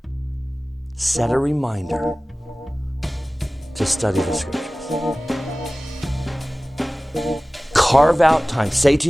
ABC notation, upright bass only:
X:1
M:4/4
L:1/16
Q:"Swing 16ths" 1/4=80
K:Cm
V:1 name="Upright bass" clef=bass
C,,8 z2 D,,2 B,,,2 C,,2- | C,,6- C,, E,, z3 B,,, C,,4 | C,,8 z2 D,,2 B,,,2 C,,2 |]